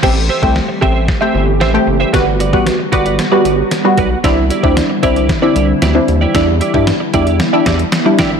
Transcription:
0.03 analog synth bass A1, ambient pad E3 G3 A3 C4 G4, synth stab A3 C4 G4, clean electric guitar G4 C5 E5, kick, snare, crash
0.16 muted clean electric guitar stroke
0.29 clean electric guitar G4 C5 E5
0.42 analog synth bass C2, synth stab A3 C4 G4, clean electric guitar G4 C5 E5, kick
0.55 muted clean electric guitar stroke, snare
0.68 muted clean electric guitar stroke
0.81 analog synth bass A1, synth stab A3 C4 G4, clean electric guitar G4 C5 E5, kick
0.94 clean electric guitar G4 C5 E5
1.08 muted clean electric guitar stroke, kick, snare
1.21 synth stab A3 C4 G4, clean electric guitar G4 C5 E5
1.34 analog synth bass G1, clean electric guitar G4 C5 E5
1.47 muted clean electric guitar stroke
1.60 analog synth bass A1, clean electric guitar G4 C5 E5, snare
1.74 synth stab A3 C4 G4, muted clean electric guitar stroke
1.87 analog synth bass F#1, muted clean electric guitar stroke
2.00 clean electric guitar G4 C5 E5
2.13 analog synth bass G1, ambient pad D3 F#3 B3 F#4, synth stab G3 B3 F#4, clean electric guitar F#4 B4 D5, kick, snare, closed hi-hat
2.26 muted clean electric guitar stroke
2.40 clean electric guitar F#4 B4 D5, closed hi-hat
2.53 analog synth bass A1, synth stab G3 B3 F#4, clean electric guitar F#4 B4 D5, kick
2.66 muted clean electric guitar stroke, snare, closed hi-hat
2.79 muted clean electric guitar stroke
2.92 analog synth bass G1, synth stab G3 B3 F#4, clean electric guitar F#4 B4 D5, kick, closed hi-hat
3.05 clean electric guitar F#4 B4 D5, closed hi-hat
3.19 snare, closed hi-hat
3.32 synth stab G3 B3 F#4, clean electric guitar F#4 B4 D5
3.45 analog synth bass G1, clean electric guitar F#4 B4 D5, closed hi-hat
3.58 muted clean electric guitar stroke
3.71 muted clean electric guitar stroke, snare, closed hi-hat
3.85 synth stab G3 B3 F#4, muted clean electric guitar stroke
3.98 analog synth bass B1, clean electric guitar F#4 B4 D5, kick, closed hi-hat
4.11 muted clean electric guitar stroke
4.24 analog synth bass C2, ambient pad E3 C4 E4, synth stab C4 D4 E4, clean electric guitar E4 G4 D5, kick, snare, closed hi-hat
4.37 muted clean electric guitar stroke
4.50 clean electric guitar E4 G4 D5, closed hi-hat
4.63 analog synth bass D2, synth stab C4 D4 E4, clean electric guitar E4 G4 D5, kick
4.76 muted clean electric guitar stroke, snare, closed hi-hat
4.90 muted clean electric guitar stroke
5.03 analog synth bass C2, synth stab C4 D4 E4, clean electric guitar E4 G4 D5, kick, closed hi-hat
5.16 clean electric guitar E4 G4 D5, closed hi-hat
5.29 muted clean electric guitar stroke, kick, snare, closed hi-hat
5.42 synth stab C4 D4 E4, clean electric guitar E4 G4 D5
5.56 analog synth bass C2, clean electric guitar E4 G4 D5, closed hi-hat
5.69 muted clean electric guitar stroke
5.82 analog synth bass D2, clean electric guitar E4 G4 D5, snare, closed hi-hat
5.95 synth stab C4 D4 E4, muted clean electric guitar stroke
6.08 analog synth bass D#2, muted clean electric guitar stroke, closed hi-hat
6.21 clean electric guitar E4 G4 D5
6.35 analog synth bass E2, synth stab G3 D4 E4, ambient pad B3, clean electric guitar E4 G4 D5, kick, snare, closed hi-hat
6.48 muted clean electric guitar stroke
6.61 clean electric guitar E4 G4 D5, closed hi-hat
6.74 analog synth bass G2, synth stab G3 D4 E4, clean electric guitar E4 G4 D5, kick
6.87 muted clean electric guitar stroke, snare, closed hi-hat
7.00 muted clean electric guitar stroke
7.14 analog synth bass E2, synth stab G3 D4 E4, clean electric guitar E4 G4 D5, kick, closed hi-hat
7.27 clean electric guitar E4 G4 D5, closed hi-hat
7.40 muted clean electric guitar stroke, snare, closed hi-hat
7.53 synth stab G3 D4 E4, clean electric guitar E4 G4 D5
7.66 analog synth bass E2, clean electric guitar E4 G4 D5, kick, snare, closed hi-hat
7.79 muted clean electric guitar stroke, closed hi-hat
7.92 muted clean electric guitar stroke, snare, closed hi-hat
8.05 synth stab G3 D4 E4, muted clean electric guitar stroke
8.19 analog synth bass G#1, clean electric guitar E4 G4 D5, kick, snare, closed hi-hat
8.32 muted clean electric guitar stroke

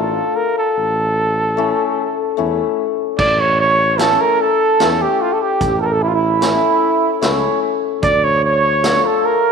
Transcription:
Already playing: tuba A1, hammered dulcimer A3 D4 F4, cornet A4
0.36 cornet A#4
0.58 cornet A4
0.77 tuba A1
1.57 hammered dulcimer A3 C#4 E4
2.37 tuba E2, hammered dulcimer A3 C#4 E4
3.18 tuba A1, accordion D5, cornet D5, kick, crash
3.39 accordion C#5, cornet C#5
3.59 accordion C#5, cornet C#5
3.98 hammered dulcimer A3 C#4 E4, cornet A4, accordion A4, snare, closed hi-hat
4.20 cornet A#4, accordion A#4
4.40 accordion A4, cornet A4
4.80 tuba E2, hammered dulcimer A3 C#4 E4, snare, closed hi-hat
5.01 accordion G4, cornet G4
5.21 cornet F4
5.34 cornet A4
5.40 accordion G4, cornet G4
5.61 tuba A1, kick, closed hi-hat
5.78 accordion A4 A#4, cornet A4
5.84 cornet A#4
5.88 accordion A4 A#4, cornet A4
6.01 accordion E4, cornet E4
6.08 cornet F4
6.14 accordion E4, cornet E4
6.41 hammered dulcimer A3 C#4 E4, snare, closed hi-hat
7.21 tuba C#2, hammered dulcimer A3 C#4 E4, accordion C#5, snare, closed hi-hat
8.03 tuba D2, accordion D5, cornet D5, kick, closed hi-hat
8.23 accordion C#5, cornet C#5
8.44 cornet C#5, accordion C#5
8.83 hammered dulcimer A3 D4 F4, snare, closed hi-hat
9.05 accordion A4, cornet A4
9.25 accordion A#4, cornet A#4

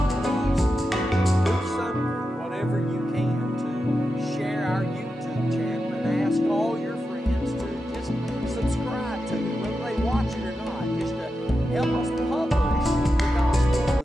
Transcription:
Already playing: string section A2 F#3 F#4 C#5, santur B3 C#4 E4
0.10 djembe slap, shaker
0.24 santur B3, oud C#4, shaker
0.44 analog synth bass F#1
0.58 santur A4, kick, djembe slap, djembe tone, djembe bass, shaker
0.78 shaker
0.92 santur B3, oud F#4, finger snap, cross-stick, shaker
1.12 analog synth bass F#2, santur F#4, cross-stick
1.26 shaker
1.46 santur E4, cross-stick, djembe slap, shaker
1.60 string section D3 F#3 B3 F#4 C#5
1.93 synth stab B2 E3 A3 D4
2.62 synth stab B2 E3 A3 D4
3.16 synth stab B2 E3 A3 D4
3.83 synth stab B2 E3 A3
3.87 synth stab D4
4.66 synth stab B2 E3 A3 D4
5.35 synth stab B2 E3 A3 E4
6.03 synth stab B2 E3 A3 D4
6.22 synth stab B2 E3 A3
6.26 synth stab E4
7.06 string section E3 A3 A4
7.26 djembe bass
7.39 synth stab B2 E3 A3 C#4
7.60 djembe slap, djembe tone
7.94 djembe slap
8.07 synth stab B2 E3 A3 C#4
8.28 djembe slap
8.43 djembe tone
8.61 synth stab B2 E3 A3 C#4, djembe slap, djembe bass
9.29 synth stab B2 E3 A3 C#4
9.64 djembe slap
9.98 djembe tone, djembe bass
10.12 synth stab B2 E3 A3 C#4, djembe bass
10.32 djembe slap, djembe tone
10.67 djembe slap
10.80 synth stab B2 E3 A3 E4
11.01 djembe slap
11.15 swell
11.48 synth stab B2 E3 A3 C#4, djembe slap, djembe tone, djembe bass
11.67 synth stab B2 E3 A3
11.71 synth stab E4
11.83 oud E4
12.18 djembe slap
12.51 analog synth bass B1, santur B3, oud D4, string section F#4 B4 C#5 B5, kick, impact, shaker
12.71 djembe bass
12.84 synth stab B2 E3 A3 D4, santur E4, djembe tone, shaker
13.05 analog synth bass B1, kick, djembe slap, shaker
13.19 santur D4, finger snap, shaker
13.39 djembe slap
13.52 analog synth bass B1, synth stab B2 E3 A3 D4, oud B3, shaker
13.73 djembe slap, djembe tone, shaker
13.87 santur B3, oud C#4, kick, shaker

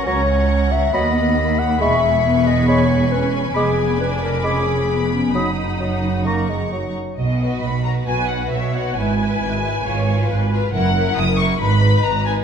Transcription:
Already playing: viola section C#4
0.06 double bass section C#2, cello section C#2, bassoon F#3, clarinet C#5, violin section F#5 A#5 C#6, oboe A#5, flute section C#6
0.72 clarinet E5
0.93 double bass section D#2, cello section D#2, bassoon F#3, viola section B3, clarinet D#5, oboe B5, flute section B5, violin section B5
1.37 viola section A#3
1.59 clarinet F#5
1.80 double bass section E1, cello section E2, bassoon G#3, viola section G#3, clarinet E5, violin section G#5 C#6, oboe B5, flute section C#6
2.24 viola section B3
2.47 clarinet D#5
2.68 bassoon G#3, clarinet C#5, oboe B5, flute section C#6
3.11 viola section C#4, clarinet B4
3.54 double bass section F1, cello section F2, bassoon G#3, viola section B3, clarinet G#4, oboe B5, violin section B5 D6, flute section D6
4.00 viola section D4, clarinet B4
4.22 clarinet A#4
4.43 bassoon G#3, viola section C#4, clarinet G#4, oboe B5, flute section D6
4.89 viola section B3
5.13 clarinet C#4
5.35 double bass section F#1, cello section F#2, bassoon F#3, viola section D#4, clarinet D#4, violin section F#5 D#6, oboe B5, flute section D#6
5.80 bassoon F#3
6.26 bassoon A#3, oboe A#5, violin section A#5 C#6, flute section C#6
6.49 bassoon G#3
6.72 bassoon F#3
7.17 double bass section B1, cello section B2, violin section D#5
7.41 violin section F#4 B4
7.62 double bass section B1, cello section B2, violin section B5
7.85 violin section F#4 B4 A#5
8.06 double bass section B1, cello section B2, viola section B4, violin section G#5
8.29 violin section F#4 B4 F#5
8.51 double bass section B1, cello section B2, viola section C#5, violin section E5
8.74 violin section F#4 B4 F#5
8.95 double bass section G#1, cello section G#2, violin section E4 B4 G#5, viola section B4
9.18 violin section E4 B4
9.40 double bass section G#1, cello section G#2
9.63 violin section E4 B4
9.84 double bass section G#1, cello section G#2, violin section F4 B4, viola section C#5
10.07 violin section F4 B4
10.29 double bass section G#1, cello section G#2, viola section B4
10.53 violin section F4 B4
10.73 double bass section F#1, cello section F#2, violin section E4 A#4 F#5, viola section A#4
10.97 violin section E4 A#4
11.17 double bass section F#1, cello section F#2, violin section D#6
11.39 violin section E4 A#4 C#6
11.60 double bass section G#1, cello section G#2, violin section D#4 B4 B5, viola section B4
11.82 violin section D#4 B4
12.04 double bass section G#1, cello section G#2, violin section A#5
12.26 violin section D#4 B4 G#5

